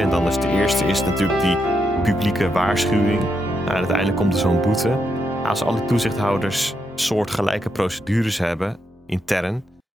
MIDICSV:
0, 0, Header, 1, 5, 480
1, 0, Start_track
1, 0, Key_signature, -1, "major"
1, 0, Tempo, 626959
1, 30, Time_signature, 3, 2, 24, 8
1, 990, Tempo, 671141
1, 1470, Tempo, 716846
1, 1950, Tempo, 788436
1, 2430, Tempo, 878477
1, 2910, Tempo, 918836
1, 5760, End_track
2, 0, Start_track
2, 0, Title_t, "Felt piano"
2, 0, Program_c, 0, 0
2, 0, Note_on_c, 0, 60, 54
2, 159, Note_off_c, 0, 60, 0
2, 1948, Note_on_c, 0, 65, 62
2, 2662, Note_on_c, 0, 62, 62
2, 2803, Note_off_c, 0, 65, 0
2, 2811, Note_on_c, 0, 65, 44
2, 2908, Note_on_c, 0, 60, 52
2, 2960, Note_on_c, 0, 67, 45
2, 3131, Note_off_c, 0, 62, 0
2, 3264, Note_off_c, 0, 65, 0
2, 3397, Note_off_c, 0, 67, 0
2, 4988, Note_off_c, 0, 60, 0
2, 5760, End_track
3, 0, Start_track
3, 0, Title_t, "Grand piano"
3, 0, Program_c, 1, 0
3, 0, Control_c, 1, 64, 127
3, 0, Note_on_c, 1, 55, 63
3, 0, Note_on_c, 1, 60, 65
3, 0, Note_on_c, 1, 64, 90
3, 23, Note_on_c, 1, 48, 67
3, 24, Note_on_c, 1, 36, 63
3, 41, Control_c, 1, 64, 0
3, 179, Control_c, 1, 64, 127
3, 482, Note_off_c, 1, 55, 0
3, 483, Note_off_c, 1, 60, 0
3, 486, Note_off_c, 1, 64, 0
3, 494, Note_on_c, 1, 55, 51
3, 494, Note_on_c, 1, 60, 45
3, 498, Note_on_c, 1, 64, 56
3, 739, Note_off_c, 1, 60, 0
3, 751, Note_on_c, 1, 60, 78
3, 970, Note_off_c, 1, 55, 0
3, 970, Note_off_c, 1, 60, 0
3, 974, Note_off_c, 1, 64, 0
3, 981, Note_on_c, 1, 55, 45
3, 982, Note_on_c, 1, 60, 45
3, 987, Note_on_c, 1, 76, 49
3, 994, Note_on_c, 1, 67, 106
3, 1236, Note_off_c, 1, 67, 0
3, 1238, Note_on_c, 1, 65, 93
3, 1250, Note_on_c, 1, 57, 62
3, 1250, Note_on_c, 1, 62, 59
3, 1439, Note_off_c, 1, 48, 0
3, 1440, Note_off_c, 1, 36, 0
3, 1452, Note_off_c, 1, 55, 0
3, 1452, Note_off_c, 1, 60, 0
3, 1454, Note_off_c, 1, 76, 0
3, 1466, Note_on_c, 1, 41, 67
3, 1469, Note_on_c, 1, 29, 64
3, 1478, Control_c, 1, 64, 0
3, 1614, Control_c, 1, 64, 127
3, 1934, Note_off_c, 1, 57, 0
3, 1938, Note_off_c, 1, 62, 0
3, 1943, Note_on_c, 1, 53, 48
3, 1944, Note_on_c, 1, 57, 45
3, 1948, Note_on_c, 1, 62, 51
3, 2413, Note_off_c, 1, 53, 0
3, 2413, Note_off_c, 1, 57, 0
3, 2415, Note_off_c, 1, 62, 0
3, 2426, Note_on_c, 1, 53, 47
3, 2427, Note_on_c, 1, 57, 41
3, 2429, Note_on_c, 1, 62, 50
3, 2647, Note_off_c, 1, 65, 0
3, 2781, Note_off_c, 1, 41, 0
3, 2790, Note_on_c, 1, 41, 52
3, 2851, Note_on_c, 1, 48, 50
3, 2888, Note_off_c, 1, 29, 0
3, 2894, Note_off_c, 1, 53, 0
3, 2895, Note_off_c, 1, 57, 0
3, 2896, Note_off_c, 1, 62, 0
3, 2910, Note_on_c, 1, 57, 46
3, 2916, Control_c, 1, 64, 0
3, 2922, Note_on_c, 1, 65, 74
3, 2963, Note_on_c, 1, 60, 51
3, 3007, Control_c, 1, 64, 127
3, 3023, Note_on_c, 1, 62, 55
3, 4875, Note_off_c, 1, 41, 0
3, 4934, Note_off_c, 1, 48, 0
3, 4989, Note_off_c, 1, 57, 0
3, 5002, Note_off_c, 1, 65, 0
3, 5043, Note_off_c, 1, 60, 0
3, 5103, Note_off_c, 1, 62, 0
3, 5760, End_track
4, 0, Start_track
4, 0, Title_t, "String section"
4, 0, Program_c, 2, 48
4, 0, Note_on_c, 2, 55, 66
4, 20, Note_on_c, 2, 76, 75
4, 23, Note_on_c, 2, 48, 78
4, 1445, Note_off_c, 2, 55, 0
4, 1453, Note_off_c, 2, 76, 0
4, 1454, Note_off_c, 2, 48, 0
4, 1468, Note_on_c, 2, 57, 70
4, 1469, Note_on_c, 2, 50, 77
4, 1470, Note_on_c, 2, 65, 80
4, 2895, Note_off_c, 2, 57, 0
4, 2897, Note_off_c, 2, 50, 0
4, 2897, Note_off_c, 2, 65, 0
4, 2901, Note_on_c, 2, 57, 64
4, 2904, Note_on_c, 2, 65, 74
4, 2905, Note_on_c, 2, 50, 74
4, 4982, Note_off_c, 2, 57, 0
4, 4984, Note_off_c, 2, 65, 0
4, 4985, Note_off_c, 2, 50, 0
4, 5760, End_track
5, 0, Start_track
5, 0, Title_t, "French horn"
5, 0, Program_c, 3, 60
5, 25, Note_on_c, 3, 55, 103
5, 1256, Note_off_c, 3, 55, 0
5, 1471, Note_on_c, 3, 53, 82
5, 1925, Note_off_c, 3, 53, 0
5, 1947, Note_on_c, 3, 50, 79
5, 2430, Note_on_c, 3, 48, 70
5, 2439, Note_off_c, 3, 50, 0
5, 2911, Note_off_c, 3, 48, 0
5, 2914, Note_on_c, 3, 48, 74
5, 4994, Note_off_c, 3, 48, 0
5, 5760, End_track
0, 0, End_of_file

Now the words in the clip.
En dan is de eerste is natuurlijk die publieke waarschuwing. Nou, uiteindelijk komt er zo'n boete. Als al die toezichthouders soortgelijke procedures hebben, intern,